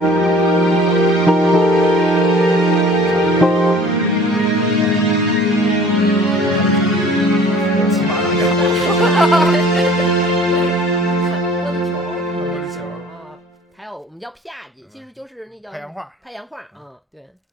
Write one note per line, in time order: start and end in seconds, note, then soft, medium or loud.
0.00 0.25 F3 medium
0.00 3.64 F3 medium
0.00 0.25 D#4 medium
0.00 3.64 D#4 medium
0.00 0.25 G4 medium
0.00 3.64 G4 medium
0.00 0.26 A#4 medium
0.00 3.64 A#4 medium
1.26 1.48 F3 medium
1.26 1.48 D#4 medium
1.26 1.49 G4 medium
1.26 1.49 A#4 medium
1.53 2.39 F3 medium
1.53 2.39 D#4 medium
1.53 2.40 G4 medium
1.53 1.61 A4 medium
1.61 2.43 A#4 medium
3.40 3.62 F3 medium
3.40 3.63 D#4 medium
3.40 3.63 G4 medium
3.40 3.63 C5 medium
3.67 7.92 G#3 medium
3.67 5.80 A#3 medium
3.67 5.80 D#4 medium
5.82 7.94 F#3 medium
5.82 7.94 C#4 medium
7.96 12.55 F3 medium
7.96 12.55 F4 medium
7.96 12.55 A4 medium
7.96 12.55 C5 medium